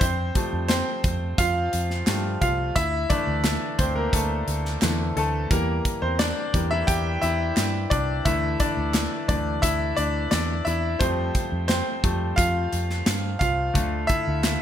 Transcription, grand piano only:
0.00 C4 C5
0.35 F3 G3 A3
0.68 C4 C5
1.38 F4 F5
2.08 F3 G3 A3
2.41 F4 F5
2.76 E4 E5
3.10 D3 E3 A3 D4 D5
3.78 C4 C5
3.96 A#3 A#4
4.13 A3 A4
4.83 D3 E3 A3
5.17 A3 A4
5.51 E3 G3 A#3 A#4
6.02 C4 C5
6.19 D4 D5
6.54 E3 G3 A#3
6.71 E4 E5
6.87 G4 G5
7.22 E4 E5
7.90 D4 D5
8.25 D3 E3 A3 E4 E5
8.60 D4 D5
9.28 D3 E3 A3 D4 D5
9.62 E4 E5
9.96 D4 D5
10.31 D4 D5
10.65 E4 E5
10.99 F3 G3 A3 C4 C5
11.68 C4 C5
12.03 F3 G3 A3
12.36 F4 F5
13.39 F4 F5
13.74 D3 A3
14.07 E4 E5

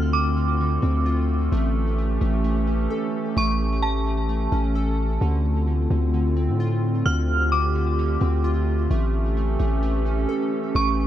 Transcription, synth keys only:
Already playing: D3 C4 F4
0.13 D3
0.37 D3
0.60 D3
0.82 C4
1.06 F4
1.52 A3
1.98 A3
2.21 A3
2.44 A3
2.67 C#4
2.90 A4
3.37 A3
3.83 A3
4.06 A3
4.29 A3
4.52 C#4
4.75 A4
5.22 D3
5.67 D3
5.91 D3
6.14 D3
6.37 C4
6.60 F4
7.06 D3
7.52 D3
7.75 D3
7.99 D3
8.21 C4
8.44 F4
8.91 A3
9.37 A3
9.59 A3
9.83 A3
10.05 C#4
10.29 A4
10.75 A3

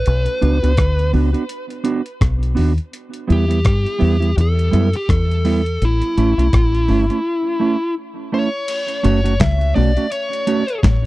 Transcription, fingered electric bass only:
0.07 B1
0.43 C#2
0.63 C#2
0.78 D2
1.14 C#2
2.22 B1
2.58 D#2
3.30 E2
3.65 G2
4.02 E2
4.37 E2
4.74 F#2
5.10 E2
5.82 A1
6.18 A1
6.38 B1
6.54 A1
6.90 G1
9.05 F#1
9.41 C#2
9.77 B1
10.84 A1

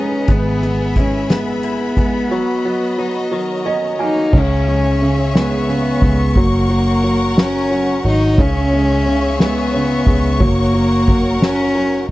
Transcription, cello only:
Already playing: C#4
0.32 B3
0.98 C#4
1.32 B3
4.03 D#4
4.38 C#4
5.38 B3
6.39 A#3
7.40 C#4
8.08 D#4
8.41 C#4
9.42 B3
10.42 A#3
11.43 C#4

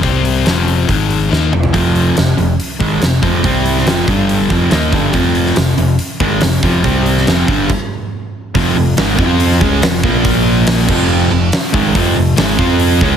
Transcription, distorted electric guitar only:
0.02 C3 G3 C4
0.45 F2 C3 F3
0.88 G#2 D#3 G#3
1.30 D#3 A#3 D#4
1.53 F2 C3
1.73 F2 C3 F3
2.16 F2 C3
2.37 F2 C3
2.79 G#2 D#3 G#3
3.01 F2 C3
3.22 F2 C3 F3
3.44 C3 G3 C4
3.87 F2 C3 F3
4.08 G2 D3 G3
4.50 F2 C3 F3
4.71 D#3 A#3 D#4
4.93 G2 D3 G3
5.14 F2 C3 F3
5.56 F2 C3
5.78 F2 C3
6.20 G#2 D#3 G#3
6.42 F2 C3
6.63 F2 C3 F3
6.84 C3 G3 C4
7.27 F2 C3 F3
7.47 G2 D3 G3
8.55 F2 C3 F3
8.77 F2 C3
8.97 G#2 D#3 G#3
9.19 F3 C4 F4
9.61 C#3 G#3 C#4
9.83 F2 C3
10.03 A#2 F3 A#3
10.88 F2 C3 F3
11.31 F2 C3
11.73 G#2 D#3 G#3
11.95 F2 C3 F3
12.16 F2 C3
12.36 G#2 D#3 G#3
12.57 F3 C4 F4
13.02 C#3 G#3 C#4

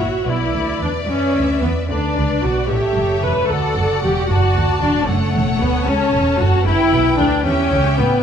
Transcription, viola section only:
0.00 F#4
0.28 E4
0.82 D4
1.08 C#4
1.62 B3
1.89 D4
2.43 F#4
2.69 G4
3.23 B4
3.49 A4
4.02 G4
4.29 F#4
4.82 D4
5.07 A3
5.61 B3
5.86 C#4
6.39 F#4
6.67 E4
7.17 D4
7.44 C#4
7.98 B3

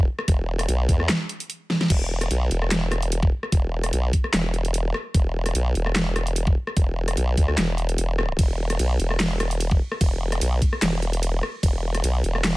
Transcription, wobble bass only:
0.28 E1
0.68 B1
0.89 E2
1.90 E1
2.31 B1
2.51 E1
3.52 E1
3.93 B1
4.33 E1
5.15 E1
5.55 B1
5.75 E1
6.77 E1
7.17 B1
7.37 D2
7.58 E1
7.98 E1
8.39 E1
8.79 B1
9.00 E1
10.01 E1
10.41 B1
10.82 E1
11.63 E1
12.04 B1
12.24 E1

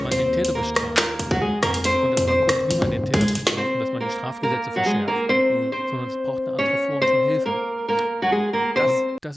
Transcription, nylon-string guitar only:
0.11 C4 C5
0.55 A#3 A#4
0.98 A#3 A#4
1.31 F#3 F#4
1.41 G#3 G#4
1.63 A#3 A#4
1.85 C4 C5
2.27 C4 C5
3.14 G#3 G#4
3.57 C4 C5
4.00 A#3 A#4
4.43 A#3 A#4
4.76 F#3 F#4
4.86 G#3 G#4
5.08 A#3 A#4
5.29 C4 C5
5.72 C4 C5
6.59 C#4 C#5
7.02 C4 C5
7.46 A#3 A#4
7.88 A#3 A#4
8.22 F#3 F#4
8.32 G#3 G#4
8.53 A#3 A#4
8.76 C4 C5

